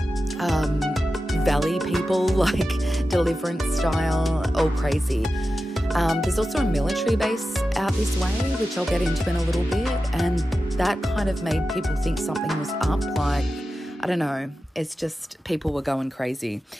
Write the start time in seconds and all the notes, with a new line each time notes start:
Already playing: F#1 G#3 C#4 F#4 G#4 G#5
0.16 shaker
0.30 closed hi-hat, shaker
0.48 G#1 G#3 C#4 F#4 G#4 E5, kick, high bongo, shaker
0.63 cross-stick, shaker
0.82 F#5, shaker
0.96 F#1 G#3 C#4 F#4 G#4 E5, kick, closed hi-hat, high bongo, shaker
1.14 cross-stick, high bongo, shaker
1.29 F#1 G#3 C#4 F#4 G#4 F#5, high bongo, shaker
1.48 shaker
1.62 C#5, closed hi-hat, high bongo, shaker
1.80 G#3 C#4 F#4 G#4, cross-stick, shaker
1.95 C#5, cross-stick, clap, shaker
2.13 shaker
2.28 G#1 G#3 C#4 F#4 G#4, closed hi-hat, low bongo, shaker
2.47 shaker
2.61 B1 B3 D4 F#4 A4 D5, kick, high bongo, shaker
2.80 shaker
2.94 closed hi-hat, shaker
3.12 B1 B3 D4 F#4 A4 F#5, kick, high bongo, shaker
3.27 cross-stick, shaker
3.45 shaker
3.60 F#1 B3 D4 F#4 A4 D5, cross-stick, closed hi-hat, high bongo, shaker
3.78 E5, high bongo, shaker
3.92 B1 B3 D4 F#4 A4 F#5, kick, high bongo, shaker
4.11 shaker
4.26 closed hi-hat, high bongo, shaker
4.44 A1 B3 D4 F#4 A4, kick, cross-stick, shaker
4.59 cross-stick, clap, shaker
4.77 shaker
4.92 B1, kick, closed hi-hat, low bongo, shaker
5.10 shaker
5.24 F#1 G#3 C#4 F#4 G#4 G#5, kick, high bongo, shaker
5.43 shaker
5.58 closed hi-hat, shaker
5.76 G#1 G#3 C#4 F#4 G#4 E5, kick, high bongo, shaker
5.90 cross-stick, shaker
6.09 F#5, shaker
6.23 F#1 G#3 C#4 F#4 G#4 E5, kick, closed hi-hat, high bongo, low bongo, shaker
6.42 high bongo, shaker
6.56 F#1 G#3 C#4 F#4 G#4 F#5, high bongo, shaker
6.75 shaker
6.89 C#5, closed hi-hat, high bongo, shaker
7.08 G#3 C#4 F#4 G#4, kick, cross-stick, shaker
7.23 B4, cross-stick, clap, shaker
7.41 shaker
7.56 G#1 C#5, closed hi-hat, low bongo, shaker
7.74 shaker
7.88 B1 B3 D4 F#4 A4, kick, downlifter, high bongo, shaker
8.07 shaker
8.22 closed hi-hat, shaker
8.40 B1 B3 D4 F#4 A4 E5, kick, shaker
8.54 cross-stick, shaker
8.73 shaker
8.87 F#1 B3 D4 F#4 A4 D5, cross-stick, closed hi-hat, shaker
9.06 F#5, shaker
9.20 B1 E5, kick, high bongo, shaker
9.39 shaker
9.53 B3 D4 F#4 A4, closed hi-hat, high bongo, shaker
9.72 A1 F#5, kick, cross-stick, shaker
9.86 E5, cross-stick, clap, shaker
10.05 shaker
10.19 B1 B3 D4 F#4 A4 F#5, kick, closed hi-hat, low bongo, shaker
10.38 shaker
10.52 F#1 G#3 C#4 F#4 G#4, kick, high bongo, shaker
10.71 shaker
10.85 closed hi-hat, shaker
11.03 G#1 G#3 C#4 F#4 G#4 E5, kick, shaker
11.18 cross-stick, shaker
11.36 shaker
11.51 F#1 G#3 C#4 F#4 G#4 F#5, kick, closed hi-hat, shaker
11.69 E5, cross-stick, shaker
11.84 F#1 F#5, high bongo, shaker
12.03 shaker
12.17 G#3 C#4 F#4 G#4, closed hi-hat, high bongo, shaker
12.35 G#5, cross-stick, shaker
12.50 cross-stick, clap, shaker
12.68 E5, shaker
12.83 G#1 G#3 C#4 F#4 G#4, closed hi-hat, low bongo, shaker
13.01 F#5, shaker
13.15 B1 B3 D4 F#4 A4 F#5, kick, crash, high bongo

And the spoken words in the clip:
um, valley people, like deliverance style, all crazy. Um, there's also a military base out this way, which I'll get into in a little bit, and that kind of made people think something was up. Like, I don't know, it's just people were going crazy.